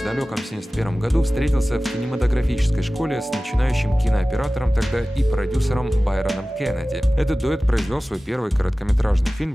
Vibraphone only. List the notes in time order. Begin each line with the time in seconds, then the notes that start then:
Already playing: B3 D4 A4 B4
1.07 B3 D4
1.12 A4 C#5
2.95 C#5 F#5
3.17 D5 A5
3.32 F#5 B5
3.69 D5 A5
3.91 C#5 F#5
4.08 C#5
5.18 A4
5.55 G#4
5.77 A4
5.92 B4
6.13 D5
6.29 E5
6.50 D5
6.66 C5
6.88 C#5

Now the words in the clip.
далеком 71 году встретился в кинематографической школе с начинающим кинооператором тогда и продюсером Байроном Кеннеди. Этот дуэт произвел свой первый короткометражный фильм,